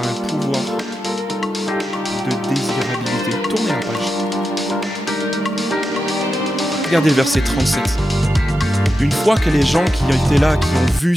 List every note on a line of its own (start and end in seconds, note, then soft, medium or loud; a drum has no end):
0.00 0.26 G3 medium
0.00 1.28 G3 medium
0.00 0.26 A#3 medium
0.00 1.28 A#3 medium
0.00 0.26 F4 medium
0.00 3.02 F4 medium
0.00 0.26 G4 medium
0.00 3.02 A4 medium
0.00 muted clean electric guitar stroke medium
0.00 open hi-hat medium
0.00 riser medium
0.16 muted clean electric guitar stroke soft
0.16 closed hi-hat soft
0.29 0.64 G3 medium
0.29 0.64 A#3 medium
0.29 0.64 F4 medium
0.29 0.64 G4 medium
0.29 closed hi-hat medium
0.42 closed hi-hat soft
0.54 open hi-hat loud
0.66 0.81 G3 medium
0.66 0.81 A#3 medium
0.66 0.81 F4 medium
0.66 0.81 A4 medium
0.66 muted clean electric guitar stroke loud
0.66 closed hi-hat soft
0.78 0.92 A#3 medium
0.78 0.92 F4 medium
0.78 0.92 G4 medium
0.78 0.92 A4 medium
0.78 snare loud
0.78 closed hi-hat medium
0.92 closed hi-hat soft
1.03 1.19 G3 medium
1.03 1.19 A#3 medium
1.03 1.19 F4 medium
1.03 1.19 A4 loud
1.03 1.12 A#4 medium
1.03 muted clean electric guitar stroke soft
1.03 open hi-hat loud
1.17 1.25 A#4 medium
1.17 closed hi-hat soft
1.28 1.65 G3 medium
1.28 7.31 G3 medium
1.28 3.04 D#4 medium
1.28 1.65 D#4 medium
1.28 1.65 F4 medium
1.28 1.65 A4 medium
1.28 muted clean electric guitar stroke loud
1.28 closed hi-hat medium
1.41 muted clean electric guitar stroke soft
1.41 closed hi-hat soft
1.41 high woodblock medium
1.55 open hi-hat loud
1.67 1.90 G3 medium
1.67 1.86 D#4 medium
1.67 1.90 D#4 medium
1.67 1.86 F4 medium
1.67 1.90 F4 medium
1.67 1.86 G4 medium
1.67 2.38 G4 medium
1.67 1.86 A4 medium
1.67 1.90 A4 loud
1.67 closed hi-hat soft
1.80 snare loud
1.80 closed hi-hat medium
1.93 2.28 G3 medium
1.93 2.28 D#4 medium
1.93 2.28 F4 medium
1.93 2.28 G4 loud
1.93 closed hi-hat soft
1.93 high woodblock medium
2.05 muted clean electric guitar stroke medium
2.05 open hi-hat loud
2.17 muted clean electric guitar stroke soft
2.17 closed hi-hat soft
2.30 2.65 G3 medium
2.30 2.66 D#4 medium
2.30 2.66 F4 medium
2.30 2.66 G4 medium
2.30 closed hi-hat medium
2.44 closed hi-hat soft
2.56 open hi-hat loud
2.67 2.82 G3 medium
2.67 2.82 D#4 medium
2.67 2.82 F4 medium
2.67 3.03 G4 medium
2.67 2.83 A4 medium
2.67 muted clean electric guitar stroke loud
2.67 snare soft
2.67 open hi-hat medium
2.80 2.93 D#4 medium
2.80 2.93 F4 medium
2.80 2.94 G4 medium
2.80 2.94 A4 medium
2.80 snare loud
2.80 closed hi-hat medium
2.94 closed hi-hat soft
2.94 high woodblock medium
3.05 3.20 G3 medium
3.05 3.36 D4 medium
3.05 3.20 D4 medium
3.05 5.06 D4 medium
3.05 3.20 F4 medium
3.05 3.36 G4 medium
3.05 3.36 A#4 loud
3.05 5.06 A#4 medium
3.05 3.21 A#4 loud
3.05 3.56 C5 medium
3.05 open hi-hat loud
3.19 closed hi-hat soft
3.31 3.66 G3 medium
3.31 3.66 D4 medium
3.31 3.67 F4 medium
3.31 3.67 A#4 medium
3.31 closed hi-hat medium
3.43 muted clean electric guitar stroke soft
3.43 closed hi-hat soft
3.43 high woodblock medium
3.56 open hi-hat loud
3.68 3.91 G3 loud
3.68 3.88 D4 medium
3.68 3.91 D4 medium
3.68 3.92 F4 medium
3.68 3.88 G4 medium
3.68 3.88 A#4 medium
3.68 3.92 A#4 loud
3.68 closed hi-hat soft
3.82 snare loud
3.82 closed hi-hat medium
3.95 4.29 G3 medium
3.95 4.29 D4 medium
3.95 4.29 F4 medium
3.95 4.30 G4 loud
3.95 open hi-hat medium
3.95 high woodblock medium
4.06 muted clean electric guitar stroke medium
4.06 open hi-hat loud
4.19 muted clean electric guitar stroke soft
4.19 closed hi-hat soft
4.32 4.67 G3 medium
4.32 4.67 D4 medium
4.32 4.67 F4 medium
4.32 4.68 G4 medium
4.32 closed hi-hat medium
4.45 closed hi-hat soft
4.57 open hi-hat loud
4.69 4.84 G3 medium
4.69 4.84 D4 medium
4.69 4.84 F4 medium
4.69 4.85 A#4 medium
4.69 muted clean electric guitar stroke loud
4.69 closed hi-hat soft
4.82 4.95 D4 loud
4.82 4.95 G4 medium
4.82 4.96 A#4 loud
4.82 snare loud
4.82 closed hi-hat medium
4.95 closed hi-hat soft
5.07 7.32 D#3 medium
5.07 5.22 G3 medium
5.07 5.22 D4 medium
5.07 5.38 D#4 loud
5.07 5.22 D#4 medium
5.07 5.38 G4 medium
5.07 5.16 A#4 medium
5.07 5.22 A#4 loud
5.07 7.32 D5 loud
5.07 5.38 D5 loud
5.07 open hi-hat loud
5.20 5.28 A#4 medium
5.20 closed hi-hat soft
5.33 5.68 G3 medium
5.33 5.68 D#4 medium
5.33 5.68 A#4 medium
5.33 5.68 D5 medium
5.33 closed hi-hat medium
5.45 muted clean electric guitar stroke soft
5.45 closed hi-hat soft
5.45 high woodblock medium
5.58 open hi-hat loud
5.70 5.93 G3 loud
5.70 5.93 D4 medium
5.70 5.90 D#4 medium
5.70 5.93 D#4 medium
5.70 6.41 G4 medium
5.70 5.90 G4 medium
5.70 5.94 A#4 loud
5.70 5.90 D5 medium
5.70 closed hi-hat soft
5.83 snare loud
5.83 closed hi-hat medium
5.96 6.31 G3 medium
5.96 6.31 D#4 medium
5.96 6.31 G4 loud
5.96 6.31 D5 medium
5.96 closed hi-hat soft
5.96 high woodblock medium
6.08 muted clean electric guitar stroke medium
6.08 open hi-hat loud
6.21 6.29 C5 medium
6.21 muted clean electric guitar stroke soft
6.21 closed hi-hat soft
6.33 6.56 G3 medium
6.33 6.57 D4 medium
6.33 6.57 D#4 medium
6.33 6.57 G4 medium
6.33 6.41 C5 medium
6.33 closed hi-hat medium
6.46 closed hi-hat soft
6.59 6.73 G3 medium
6.59 6.73 D4 medium
6.59 6.74 D#4 medium
6.59 6.74 G4 medium
6.59 open hi-hat loud
6.71 muted clean electric guitar stroke loud
6.71 snare soft
6.71 open hi-hat medium
6.83 6.97 D#4 medium
6.83 6.97 G4 medium
6.83 6.97 D5 loud
6.83 snare loud
6.83 closed hi-hat medium
6.97 7.06 G3 medium
6.97 7.06 D4 medium
6.97 7.06 D#4 medium
6.97 7.06 C5 loud
6.97 closed hi-hat soft
6.97 high woodblock medium
7.09 muted clean electric guitar stroke soft
7.09 open hi-hat loud
7.22 closed hi-hat soft
7.34 7.70 G3 medium
7.34 7.53 A#3 loud
7.34 7.70 A#3 medium
7.34 7.54 F4 loud
7.34 7.70 F4 medium
7.34 7.54 G4 loud
7.34 7.54 A4 loud
7.34 9.34 A4 medium
7.34 7.70 A4 medium
7.34 9.34 F5 medium
7.34 kick loud
7.34 closed hi-hat loud
7.34 crash loud
7.34 cabasa medium
7.48 closed hi-hat soft
7.48 cabasa soft
7.60 7.69 G1 loud
7.60 open hi-hat loud
7.72 7.95 G3 medium
7.72 7.91 A#3 medium
7.72 7.95 A#3 medium
7.72 7.91 F4 medium
7.72 7.95 F4 medium
7.72 7.92 G4 medium
7.72 7.92 A4 loud
7.72 7.95 A4 loud
7.72 closed hi-hat soft
7.72 cabasa medium
7.85 kick loud
7.85 snare loud
7.85 closed hi-hat loud
7.85 cabasa medium
7.98 8.30 G1 loud
7.98 8.32 G3 medium
7.98 8.32 A#3 medium
7.98 8.33 F4 medium
7.98 8.33 G4 loud
7.98 open hi-hat medium
7.98 cabasa soft
8.10 muted clean electric guitar stroke soft
8.10 open hi-hat loud
8.23 closed hi-hat soft
8.23 low conga loud
8.23 cabasa medium
8.35 8.62 G1 medium
8.35 8.70 G3 medium
8.35 8.48 A#3 medium
8.35 8.71 A#3 medium
8.35 8.48 F4 medium
8.35 8.48 G4 medium
8.35 8.71 G4 medium
8.35 8.49 A4 medium
8.35 kick loud
8.35 closed hi-hat loud
8.35 cabasa medium
8.48 closed hi-hat soft
8.48 high conga medium
8.48 cabasa soft
8.60 8.94 G2 loud
8.60 8.99 A#3 medium
8.60 8.99 F4 medium
8.60 8.99 G4 medium
8.60 8.99 A4 medium
8.60 open hi-hat loud
8.60 high woodblock medium
8.73 8.87 G3 medium
8.73 8.87 A#3 medium
8.73 8.87 F4 medium
8.73 8.88 A4 medium
8.73 closed hi-hat soft
8.73 cabasa medium
8.86 kick loud
8.86 snare loud
8.86 closed hi-hat medium
8.86 cabasa medium
8.99 9.08 G2 medium
8.99 closed hi-hat soft
8.99 cabasa soft
9.10 9.25 G3 medium
9.10 9.25 A#3 medium
9.10 9.25 F4 medium
9.10 9.26 A4 loud
9.10 open hi-hat loud
9.10 low conga medium
9.24 closed hi-hat soft
9.24 cabasa medium
9.35 9.71 G3 medium
9.35 9.71 D#4 medium
9.35 9.55 D#4 loud
9.35 9.71 F4 medium
9.35 9.55 F4 loud
9.35 10.99 G4 medium
9.35 9.56 G4 loud
9.35 9.71 A4 medium
9.35 9.56 A4 loud
9.35 10.99 D#5 medium
9.35 10.99 A5 medium
9.35 kick loud
9.35 closed hi-hat loud
9.35 cabasa medium
9.49 closed hi-hat soft
9.49 high conga medium
9.49 cabasa soft
9.61 9.71 F1 medium
9.61 open hi-hat loud
9.74 9.96 G3 loud
9.74 9.93 D#4 medium
9.74 9.96 D#4 medium
9.74 9.97 F4 medium
9.74 9.93 F4 medium
9.74 9.93 G4 medium
9.74 9.97 A4 loud
9.74 9.93 C5 medium
9.74 closed hi-hat soft
9.74 cabasa medium
9.87 kick loud
9.87 snare loud
9.87 closed hi-hat medium
9.87 cabasa medium
9.99 10.32 F1 loud
9.99 10.34 G3 medium
9.99 10.34 D#4 medium
9.99 10.34 F4 medium
9.99 10.34 G4 loud
9.99 closed hi-hat soft
9.99 cabasa soft
10.12 muted clean electric guitar stroke soft
10.12 open hi-hat loud
10.25 closed hi-hat soft
10.25 low conga loud
10.25 cabasa medium
10.36 10.64 F1 medium
10.36 10.72 G3 medium
10.36 10.50 D#4 medium
10.36 10.72 D#4 medium
10.36 10.72 F4 medium
10.36 10.50 F4 medium
10.36 10.50 G4 medium
10.36 10.72 G4 medium
10.36 10.50 C5 loud
10.36 kick loud
10.36 closed hi-hat loud
10.36 cabasa medium
10.50 closed hi-hat soft
10.50 cabasa soft
10.62 10.95 F2 loud
10.62 10.99 D#4 medium
10.62 10.99 F4 medium
10.62 10.99 G4 medium
10.62 10.99 A4 loud
10.62 open hi-hat loud
10.62 high woodblock medium
10.74 10.89 G3 medium
10.74 10.89 D#4 medium
10.74 10.89 F4 medium
10.74 10.89 A4 loud
10.74 snare soft
10.74 open hi-hat medium
10.74 cabasa medium
10.88 kick loud
10.88 snare loud
10.88 closed hi-hat medium
10.88 cabasa medium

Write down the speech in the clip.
un pouvoir de désirabilité. Tournez la page. Regardez le verset 37. Une fois que les gens qui étaient là, qui ont vu